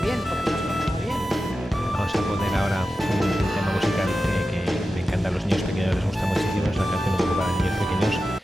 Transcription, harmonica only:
X:1
M:4/4
L:1/8
Q:1/4=143
K:Em
V:1 name="Harmonica"
d e2 e z b2 z | d' a d' b g b a e | a g d c2 z3 | z4 z a2 z |
d' a d' b g b a e |]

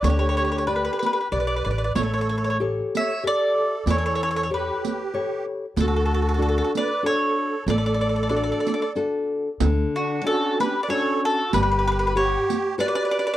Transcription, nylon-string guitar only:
X:1
M:3/4
L:1/8
Q:"Swing" 1/4=94
K:D
V:1 name="Nylon-string guitar"
D,2 [GBd]2 [GBd]2 | A,2 [GAc]2 [GAe]2 | E,2 [GAc]2 [GAc]2 | D,2 [DFA]2 [DFA]2 |
A,2 [DFA]2 [DFA]2 | D,2 [CDF]2 [CDF]2 | G,2 [GBf]2 [FGB]2 |]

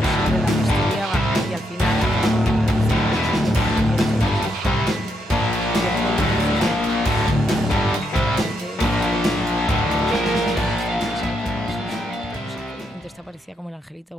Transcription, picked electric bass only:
X:1
M:4/4
L:1/8
Q:1/4=137
K:Dm
V:1 name="Picked electric bass" clef=bass
D,,, D,,, D,,, G,,, z C,, z2 | D,,, E,,, D,,, D,,, D,,, D,,, E,,, D,,, | D,,, D,,, D,,, G,,, z C,, z2 | B,,,4 D,,,2 B,,,2 |
D,,, D,,, D,,, G,,, z C,, z2 | B,,,4 D,,,2 B,,,2 | B,,,2 B,,, B,,, B,,, B,,, B,,,2 | C,, C,, C,, C,, C,, C,, C,, C,, |]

